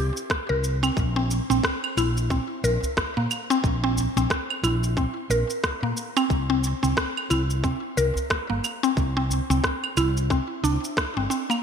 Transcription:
Already playing: G4
0.17 shaker
0.30 kick, cross-stick, shaker
0.49 C2 A#4
0.64 shaker
0.83 C4, claves, shaker
0.97 A#1, kick, shaker
1.16 C4
1.31 shaker
1.50 A#1 C4, shaker
1.64 kick, cross-stick, shaker
1.84 claves
1.97 A#1 E4, claves, shaker
2.17 shaker
2.30 C4, kick, shaker
2.64 A#1 A#4, shaker
2.83 udu, shaker
2.97 kick, cross-stick, udu, shaker
3.17 A#2 A#3
3.31 claves, shaker
3.50 C4, shaker
3.64 A#1, kick, shaker
3.84 C4
3.97 udu, shaker
4.17 A#1 C4, udu, shaker
4.30 kick, cross-stick, shaker
4.50 claves
4.63 A#1 E4, claves, shaker
4.84 shaker
4.97 C4, kick, shaker
5.30 A#1 A#4, shaker
5.50 shaker
5.64 kick, cross-stick, shaker
5.83 A#2 A#3
5.97 shaker
6.17 C4, claves, shaker
6.30 C2, kick, shaker
6.50 C4
6.64 shaker
6.83 C2 C4, shaker
6.97 kick, cross-stick, shaker
7.17 claves
7.30 C2 E4, claves, shaker
7.50 shaker
7.64 C4, kick, shaker
7.97 C2 A#4, shaker
8.15 udu, shaker
8.30 kick, cross-stick, udu, shaker
8.50 G1 A#3
8.64 claves, shaker
8.83 C4, shaker
8.97 C2, kick, shaker
9.17 C4
9.30 udu, shaker
9.50 C2 C4, udu, shaker
9.64 kick, cross-stick, shaker
9.84 claves
9.97 C2 E4, claves, shaker
10.17 shaker
10.30 C4, kick, cross-stick, shaker
10.63 C2 D4, shaker
10.84 shaker
10.97 kick, cross-stick, shaker
11.17 G1 C4
11.30 C4, shaker
11.50 A#3, claves, shaker

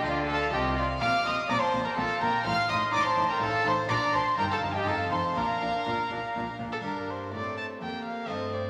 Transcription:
Already playing: D4 F4
0.04 D2 D3 D4 F4 D5 F5
0.27 A4 F5 A5
0.52 C2 C3 F4 G4 D#5 G5
0.76 F4 D5 F5
0.97 C4 D#4 G4
1.01 A#1 A#2 C4 F5 D6 F6
1.25 A#1 A#2 C4 D#5 C6 D#6
1.48 A#1 A#2 C4 D5 A#5 D6
1.59 C5 A5 C6
1.72 A#1 A#2 C4
1.83 A#4 G5 A#5
1.94 A#1 A#2 C4 A4 F5 A5
2.20 A#1 A#2 C4 A#4 G5 A#5
2.40 C4 D#4 F4
2.45 A1 A2 F5 C6 F6
2.68 A1 A2 D#4 D#5 C6 D#6
2.92 A1 A2 D#4 D5 A#5 D6
3.04 C5 A5 C6
3.16 A1 A2 D#4
3.29 A#4 G5 A#5
3.39 A1 A2 D#4 A4 F5 A5
3.64 A1 A2 D#4 C5 A5 C6
3.85 A#3 D4 F4 A#5
3.89 A#1 A#2 D5 D6
4.12 A#1 A#2 D4 C5 A5 C6
4.34 A#3 D#4 G5 A#5
4.38 G1 G2 A#4
4.49 A4 F5 A5
4.61 G1 G2 D#4
4.74 G4 D#5 G5
4.82 C4 D#4 F4 A5
4.86 F1 F2 D#4 A4 F5
5.11 F1 F2 D#4 C5 A5 C6
5.32 A#3 D4 F4 A#5
5.36 A#1 A#2 D4 A#4 F5
5.61 A#1 A#2 D4
5.85 A#1 A#2 D4
6.09 A#1 A#2 D4
6.34 A#1 A#2 D4
6.59 A#1 A#2 D4
6.72 A4
6.79 A#3 D4 G4
6.83 G2 G3 D4 A#4
7.10 C5
7.32 A2 A3 C4 A4 D5
7.57 A5
7.81 F2 A#3 G4 G5
8.04 F5
8.25 A3 C4 A4 C5 D#5
8.29 G2 A3 C4
8.53 D5

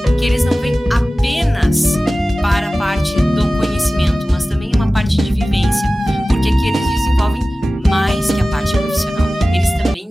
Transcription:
0.04 A#1 D3 A#3 B4, kick, closed hi-hat
0.08 B3 G#4
0.29 kick, closed hi-hat
0.40 F2
0.51 snare, closed hi-hat
0.62 D2
0.74 kick, closed hi-hat
0.86 A#1
0.96 kick, closed hi-hat
1.18 A#1 G#5, kick, closed hi-hat
1.30 muted upright bass stroke
1.41 G#1 F5, snare, closed hi-hat
1.53 muted upright bass stroke
1.61 D#2 D#3 G3 D4 F4, kick, closed hi-hat
1.84 D5, kick, closed hi-hat
1.94 A#1 D#5
2.06 F5, snare, closed hi-hat
2.19 G2
2.29 kick, closed hi-hat
2.38 D#2 D#5
2.50 F5, kick, snare, closed hi-hat
2.73 D#2 D5, closed hi-hat
2.84 muted upright bass stroke
2.95 D2, closed hi-hat
3.08 muted upright bass stroke
3.16 D#2 C#3 G3 C4 F4 D#5, kick, closed hi-hat
3.40 kick, snare, closed hi-hat
3.53 A#1
3.63 snare, closed hi-hat
3.74 G2
3.84 kick, closed hi-hat
3.96 D#2
4.06 kick, closed hi-hat
4.29 D#2, kick, snare, closed hi-hat
4.40 muted upright bass stroke
4.51 C#2, closed hi-hat
4.62 muted upright bass stroke
4.72 G#1 C3 D#3 G3 G#3 A#3 C4 G4, kick, closed hi-hat
4.96 kick, snare, closed hi-hat
5.07 D#2
5.18 D#3 A#3 C4 G4, snare, closed hi-hat
5.29 C2
5.40 A#3 C4 G4 F5, kick, closed hi-hat
5.51 G#1 G5
5.63 D#3 A#3 C4 G4 G#5, kick, closed hi-hat
5.84 G#1, closed hi-hat
5.96 muted upright bass stroke
6.06 G1 D#3 A#3 C4 G4 G5, closed hi-hat
6.18 muted upright bass stroke
6.29 C2 C#3 E3 A#3 C4 C#4 E4 G4 A#5, kick, closed hi-hat
6.51 kick, closed hi-hat
6.62 G2
6.74 E3 A#3 C#4 G4, snare, closed hi-hat
6.85 E2
6.97 kick, closed hi-hat
7.07 C2
7.18 E3 A#3 C#4 G4, kick, closed hi-hat
7.41 C2, kick, closed hi-hat
7.52 muted upright bass stroke
7.62 A#1 E3 A#3 C#4 G4, closed hi-hat
7.75 muted upright bass stroke
7.84 F2 D#3 G#3 A#3 D#4 G4 G5, kick, closed hi-hat
8.08 D#5, kick, snare, closed hi-hat
8.19 C2
8.29 G#3 A#3 D#4 G4, snare, closed hi-hat
8.40 A#2
8.51 kick, closed hi-hat
8.63 F2
8.73 G#3 A#3 D#4 G4 D5, kick, snare, closed hi-hat
8.96 F2 D#5, snare, closed hi-hat
9.07 muted upright bass stroke
9.18 D#2 G#3 A#3 D#4 G4, closed hi-hat
9.30 muted upright bass stroke
9.40 F2 G#3 A#3 D#4 G4 F5, kick, closed hi-hat
9.63 kick, closed hi-hat
9.75 C2
9.84 G#3 A#3 D#4 G4 D5, snare, closed hi-hat

